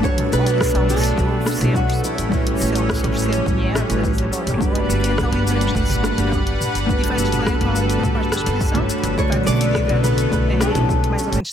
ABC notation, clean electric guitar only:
X:1
M:4/4
L:1/16
Q:1/4=105
K:Bm
V:1 name="Clean electric guitar"
[A,DEFc]8- [A,DEFc]2 [A,DEFe] [A,DEFc] z4 | [G,CEFB]8- [G,CEFB]2 [G,CEFe] [G,CEFB] z4 | [A,DFGB]8- [A,DFGB]2 [A,DFGe] [A,DFGB] z4 | [A,DFGB]8- [A,DFGB]2 z3 [A,DFGc]3 |
[D,A,EFd]8- [D,A,EFd]2 [A,DEFe] [A,DEFc] z4 |]